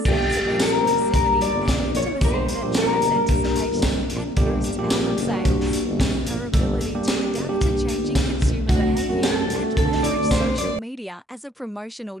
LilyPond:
<<
  \new Staff \with { instrumentName = "Clean electric guitar" } { \time 4/4 \key g \minor \tempo 4 = 111 g'4 bes'4 bes'8 d''4 cis''8 | c''4 bes'2 r4 | r1 | r1 |
fis'4 a'4 a'8 d''8 c''8 d''8 | }
  \new Staff \with { instrumentName = "Tine electric piano" } { \time 4/4 \key g \minor <g bes d' g'>8 r16 <g bes d' g'>8. r16 <g bes d' g'>4. r8. | <g bes d' g'>8 r16 <g bes d' g'>8. r16 <g bes d' bes'>4. r8. | <g bes d' g'>8 r16 <g bes d' g'>8. r16 <g bes d' fis'>4. r8. | <g bes d' a'>8 r16 <g bes d' g'>8. r16 <g bes d' g'>4. r8. |
<a c' d' fis'>8 r16 <a c' d' fis'>8. r16 <a c' d' fis'>4. r8. | }
  \new Staff \with { instrumentName = "Tuba" } { \clef bass \time 4/4 \key g \minor g,,8 r16 bes,,8. fis,,16 r16 g,8. g,,8. bes,,16 g,,16 | g,,8 r16 bes,,8. fis,,16 r16 g,8. g,,8. bes,,16 g,,16 | g,,8 r16 bes,,8. fis,,16 r16 g,8. g,,8. bes,,16 g,,16 | g,,8 r4 fis,,16 r16 g,8. g,,8. bes,,16 g,,16 |
d,8 r16 fis,8. c,16 r16 d8. d,8. fis,16 d,16 | }
  \new DrumStaff \with { instrumentName = "Drums" } \drummode { \time 4/4 <cymc bd>8 hh8 <hh sn tamb>8 hh8 <hh bd>8 hh8 <hh bd sn tamb>8 hh8 | <hh bd>8 hh8 <hh sn tamb>8 hh8 <hh bd>16 sn16 hh8 <hh bd sn tamb>8 hh8 | <hh bd>8 hh8 <hh sn tamb>8 hh8 <hh bd>16 sn16 hh8 <hh bd sn tamb>8 hh8 | <hh bd>8 hh8 <hh sn tamb>8 hh8 <hh bd>8 hh8 <hh bd sn tamb>8 <hh bd>8 |
<hh bd>8 hh8 <hh sn tamb>8 hh8 <hh bd>16 sn16 hh8 <hh bd sn tamb>8 hh8 | }
>>